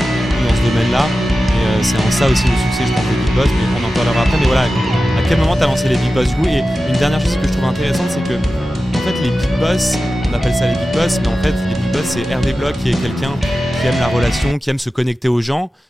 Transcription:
0.00 0.27 B1 loud
0.00 0.27 B2 medium
0.00 0.28 G#3 loud
0.00 0.17 E5 loud
0.00 snare loud
0.00 open hi-hat medium
0.18 1.62 D5 loud
0.30 0.47 B1 loud
0.30 0.47 B2 medium
0.30 0.47 G#3 medium
0.30 kick medium
0.48 0.76 B1 medium
0.48 0.77 B2 medium
0.48 0.77 F#3 medium
0.48 kick loud
0.48 open hi-hat medium
0.80 0.96 B1 medium
0.80 0.97 B2 medium
0.80 0.97 F#3 medium
0.99 1.26 B1 loud
0.99 1.27 B2 medium
0.99 1.27 F#3 medium
0.99 snare loud
0.99 open hi-hat medium
1.29 1.46 B1 medium
1.29 1.46 B2 medium
1.29 1.47 F#3 medium
1.29 kick medium
1.48 1.92 B1 loud
1.48 1.76 B2 loud
1.48 1.76 F#3 loud
1.48 kick loud
1.48 open hi-hat medium
1.80 1.96 B2 medium
1.80 1.96 F#3 medium
1.97 2.25 B1 loud
1.97 2.26 B2 medium
1.97 2.26 G#3 loud
1.97 2.17 D5 loud
1.97 snare loud
1.97 open hi-hat medium
2.17 2.32 E5 loud
2.28 2.45 B1 loud
2.28 2.45 B2 medium
2.28 2.45 G#3 medium
2.28 kick medium
2.33 2.50 A5 loud
2.47 2.74 B1 medium
2.47 2.75 B2 medium
2.47 2.75 F#3 loud
2.47 2.97 F#5 loud
2.47 kick loud
2.47 open hi-hat medium
2.77 2.94 B1 medium
2.77 2.94 B2 medium
2.77 2.94 F#3 medium
2.95 3.23 B1 loud
2.95 3.24 B2 medium
2.95 3.24 F#3 medium
2.95 snare loud
2.95 open hi-hat medium
3.27 3.44 B1 loud
3.27 3.44 B2 medium
3.27 3.44 F#3 medium
3.27 kick loud
3.45 3.73 B1 loud
3.45 3.73 B2 loud
3.45 3.74 F#3 loud
3.45 kick loud
3.45 open hi-hat medium
3.76 3.93 B1 medium
3.76 3.93 B2 medium
3.76 3.94 F#3 medium
3.95 4.23 B1 loud
3.95 4.23 B2 medium
3.95 4.24 G#3 loud
3.95 4.12 D5 loud
3.95 snare loud
3.95 open hi-hat medium
4.14 4.29 E5 loud
4.26 4.43 B1 loud
4.26 4.43 B2 medium
4.26 4.44 G#3 medium
4.26 kick medium
4.31 4.46 A5 loud
4.44 4.72 B1 medium
4.44 4.73 B2 medium
4.44 4.73 F#3 loud
4.44 4.94 B5 loud
4.44 kick loud
4.44 snare medium
4.61 snare medium
4.75 4.92 B1 loud
4.75 4.93 B2 medium
4.75 4.93 F#3 medium
4.75 high tom medium
4.84 high tom medium
4.94 5.22 B1 loud
4.94 5.23 B2 medium
4.94 5.23 F#3 medium
4.94 5.26 B4 loud
4.94 mid tom loud
5.09 mid tom medium
5.25 5.42 B1 medium
5.25 5.43 B2 medium
5.25 5.43 F#3 medium
5.25 5.95 D5 loud
5.25 floor tom loud
5.34 floor tom medium
5.44 6.21 B1 medium
5.44 kick medium
5.44 crash medium
5.75 ride medium
5.94 6.46 F#5 loud
5.94 snare loud
5.94 ride medium
6.25 6.43 D2 medium
6.25 kick medium
6.25 ride medium
6.44 6.73 B1 medium
6.44 6.76 E5 loud
6.44 kick medium
6.44 ride loud
6.75 6.93 E2 medium
6.75 7.23 D5 medium
6.75 ride medium
6.94 7.23 B1 medium
6.94 snare loud
6.94 ride medium
7.25 7.72 F#2 medium
7.25 8.72 C#5 medium
7.25 kick loud
7.25 ride medium
7.44 kick loud
7.44 ride medium
7.75 7.93 B1 medium
7.75 ride medium
7.94 8.23 F2 loud
7.94 snare medium
7.94 ride medium
8.25 8.42 B1 medium
8.25 ride medium
8.44 8.73 D2 medium
8.44 kick loud
8.44 ride medium
8.75 8.92 B1 medium
8.75 ride medium
8.93 9.22 E2 loud
8.93 9.44 B4 medium
8.93 snare loud
8.93 ride medium
9.24 9.42 B1 medium
9.24 ride medium
9.43 10.21 B1 medium
9.43 9.93 D5 loud
9.43 kick loud
9.43 ride medium
9.75 ride medium
9.93 10.22 F#5 loud
9.93 snare loud
9.93 ride medium
10.24 10.42 D2 medium
10.24 10.41 F#5 loud
10.24 kick medium
10.24 ride medium
10.42 10.72 B1 medium
10.42 10.72 E5 medium
10.42 kick medium
10.42 ride medium
10.73 10.91 E2 medium
10.73 11.12 D5 medium
10.73 ride medium
10.92 11.22 B1 medium
10.92 snare loud
10.92 ride loud
11.12 11.24 C#5 medium
11.24 11.71 F#2 medium
11.24 12.70 C#5 medium
11.24 kick loud
11.24 ride medium
11.43 kick loud
11.43 ride medium
11.74 11.92 B1 medium
11.74 ride medium
11.93 12.22 F2 medium
11.93 snare loud
11.93 ride medium
12.24 12.42 B1 medium
12.24 ride medium
12.43 12.72 D2 medium
12.43 kick loud
12.43 ride medium
12.74 12.92 B1 medium
12.74 ride medium
12.93 13.22 E2 loud
12.93 snare loud
12.93 ride medium
13.24 13.42 E1 medium
13.24 ride medium
13.43 14.19 E1 medium
13.43 14.23 E2 medium
13.43 14.23 B2 loud
13.43 14.23 E3 loud
13.43 13.71 B4 medium
13.43 13.73 D5 medium
13.43 kick medium
13.43 ride medium
13.73 14.21 B4 medium
13.73 14.24 E5 medium
13.73 ride medium
13.92 snare medium
13.92 ride medium
14.23 14.41 G1 medium
14.23 14.42 G2 medium
14.23 14.42 D3 medium
14.23 14.42 G3 loud
14.23 14.52 E5 medium
14.23 14.52 F#5 loud
14.23 kick medium
14.23 ride medium
14.42 14.52 E1 medium
14.42 14.52 E2 medium
14.42 14.52 B2 medium
14.42 kick medium
14.42 ride medium

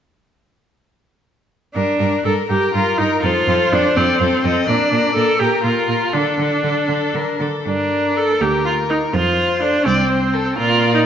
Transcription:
1.74 1.83 G2 soft
1.74 2.21 D4 soft
1.74 1.98 A#4 soft
1.99 2.08 G2 soft
1.99 2.24 A#4 soft
2.25 2.33 G2 soft
2.25 2.33 A4 medium
2.25 2.48 A#4 soft
2.49 2.58 G2 soft
2.49 2.73 G4 soft
2.49 2.73 A#4 soft
2.49 3.26 A#4 soft
2.74 2.83 G2 soft
2.74 2.99 F4 soft
2.74 2.98 A#4 soft
2.98 3.07 G2 soft
2.98 3.22 D#4 soft
2.98 3.21 A#4 soft
3.22 3.32 F2 soft
3.22 3.74 F4 medium
3.22 3.47 A4 soft
3.22 3.98 C5 soft
3.47 3.56 F2 soft
3.47 3.71 A4 soft
3.72 3.81 F2 soft
3.72 3.97 D4 medium
3.72 3.95 A4 soft
3.95 4.05 F2 soft
3.95 4.67 C4 medium
3.95 4.19 A4 soft
3.95 4.21 D5 soft
4.20 4.29 F2 soft
4.20 4.43 A4 soft
4.20 4.45 C5 soft
4.44 4.53 F2 soft
4.44 4.67 A4 soft
4.44 4.69 D#5 medium
4.67 4.76 A#2 soft
4.67 5.14 D4 medium
4.67 4.91 A#4 soft
4.67 5.40 D5 soft
4.92 5.00 A#2 soft
4.92 5.16 A#4 soft
5.15 5.24 A#2 soft
5.15 5.41 A4 medium
5.15 5.39 A#4 soft
5.38 5.48 A#2 soft
5.38 5.63 G4 medium
5.38 6.12 A#4 soft
5.38 5.64 A#4 soft
5.63 5.71 A#2 soft
5.63 6.14 F4 soft
5.63 5.89 A#4 soft
5.88 5.96 A#2 soft
5.88 6.12 A#4 soft
6.12 6.21 D3 soft
6.12 7.40 D4 soft
6.12 7.25 A4 soft
6.12 6.38 A4 soft
6.38 6.46 D3 soft
6.38 6.63 A4 soft
6.63 6.71 D3 soft
6.63 6.88 A4 soft
6.88 6.97 D3 soft
6.88 7.17 A4 soft
7.14 7.22 D3 soft
7.14 7.42 A#4 soft
7.40 7.48 D3 soft
7.40 7.66 A4 soft
7.66 8.26 G2 soft
7.66 8.19 D4 soft
7.66 8.37 A#4 soft
8.16 8.42 A4 medium
8.16 8.35 A#4 soft
8.40 8.99 D2 soft
8.40 8.65 G4 soft
8.40 9.15 A#4 soft
8.66 8.74 F4 soft
8.89 8.98 D#4 medium
8.89 9.07 A#4 soft
9.13 9.71 F2 soft
9.13 9.61 F4 medium
9.13 9.86 C5 soft
9.62 9.87 D4 medium
9.62 9.80 A4 soft
9.85 10.43 C2 medium
9.85 10.58 C4 medium
9.85 10.10 D5 soft
10.11 10.36 C5 soft
10.33 10.52 A4 soft
10.33 10.58 A4 soft
10.58 11.05 A#2 soft
10.58 10.94 F4 medium
10.58 11.05 A#4 soft
10.58 11.05 D5 soft
10.94 11.00 D#4 medium

